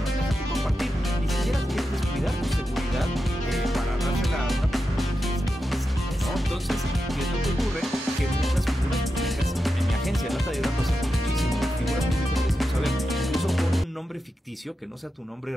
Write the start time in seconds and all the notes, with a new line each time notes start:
Already playing: G1 C4 D#4 C5 D5
0.06 C4, closed hi-hat
0.20 C4, high conga
0.31 G1 G3 A#3 F4 G4, kick, closed hi-hat
0.45 D4
0.55 G4, snare, closed hi-hat
0.69 kick
0.80 snare, clap, closed hi-hat
0.94 high conga, low conga
1.05 F3, closed hi-hat
1.29 F3, open hi-hat
1.43 closed hi-hat
1.53 C2 G4, kick, closed hi-hat, high conga
1.69 snare
1.79 snare, clap, closed hi-hat
1.93 snare
2.03 G1 F3, kick, closed hi-hat
2.16 closed hi-hat, high conga, low conga
2.28 F3, kick, closed hi-hat
2.42 snare
2.52 G4, kick, closed hi-hat
2.66 F1, closed hi-hat
2.77 F3, snare, clap, closed hi-hat
2.91 D4, snare, high conga, low conga
3.01 F3, kick, closed hi-hat
3.15 snare
3.26 F3, kick, closed hi-hat
3.40 A#3
3.51 closed hi-hat, high conga
3.65 snare
3.75 snare, clap, closed hi-hat
4.00 F3, closed hi-hat
4.14 G3, high conga
4.24 G1 G3, kick, closed hi-hat
4.39 D4
4.49 G4, snare, closed hi-hat
4.63 kick
4.74 snare, clap, closed hi-hat
4.88 high conga, low conga
4.98 F3, snare, closed hi-hat
5.22 F3, closed hi-hat
5.48 C2 G4, kick, closed hi-hat, high conga
5.61 snare
5.72 snare, clap, closed hi-hat
5.86 snare
5.97 G1 F3, kick, closed hi-hat
6.11 closed hi-hat, high conga, low conga
6.21 F3, kick, closed hi-hat
6.35 snare
6.46 G4, kick, closed hi-hat
6.60 F1, closed hi-hat
6.70 F3, snare, clap, closed hi-hat
6.84 D4, snare, high conga, low conga
6.95 F3, kick, closed hi-hat
7.09 snare
7.20 F3, closed hi-hat, reverse cymbal
7.34 A#3
7.44 F3, closed hi-hat, high conga
7.58 snare
7.82 snare
7.93 snare
8.07 snare
8.18 C2 C4 D#4 A#4 D5, kick, closed hi-hat, sub drop, shaker
8.32 G4, shaker
8.43 C5, snare, closed hi-hat
8.57 kick, shaker
8.67 snare, clap, closed hi-hat, shaker
8.81 high conga, low conga, shaker
8.92 A#3, closed hi-hat
9.06 shaker
9.16 A#3, open hi-hat, shaker
9.31 closed hi-hat, shaker
9.41 F2 C5, kick, closed hi-hat, high conga
9.55 snare, shaker
9.65 snare, clap, closed hi-hat, shaker
9.80 snare, shaker
9.90 C2 A#3, kick, closed hi-hat
10.04 closed hi-hat, high conga, low conga, shaker
10.15 A#3, kick, closed hi-hat, shaker
10.29 snare, shaker
10.39 C5, kick, closed hi-hat
10.53 A#1, closed hi-hat, shaker
10.64 A#3, snare, clap, closed hi-hat, shaker
10.78 G4, snare, high conga, low conga, shaker
10.89 A#3, kick, closed hi-hat
11.02 snare, shaker
11.13 A#3, kick, closed hi-hat, shaker
11.27 D#4, shaker
11.38 closed hi-hat, high conga
11.52 snare, shaker
11.62 snare, clap, closed hi-hat, shaker
11.77 shaker
11.87 A#3, closed hi-hat
12.01 C4, high conga, shaker
12.11 C2 C4 D#5, kick, closed hi-hat, shaker
12.25 G4, shaker
12.36 C5, snare, closed hi-hat
12.49 kick, shaker
12.60 snare, clap, closed hi-hat, shaker
12.75 high conga, low conga, shaker
12.85 A#3, closed hi-hat
13.00 shaker
13.10 A#3, open hi-hat, shaker
13.24 closed hi-hat, shaker
13.34 F2 C5, snare, closed hi-hat, high conga
13.48 snare, closed hi-hat, shaker
13.59 snare, clap, closed hi-hat, shaker
13.73 snare, closed hi-hat, shaker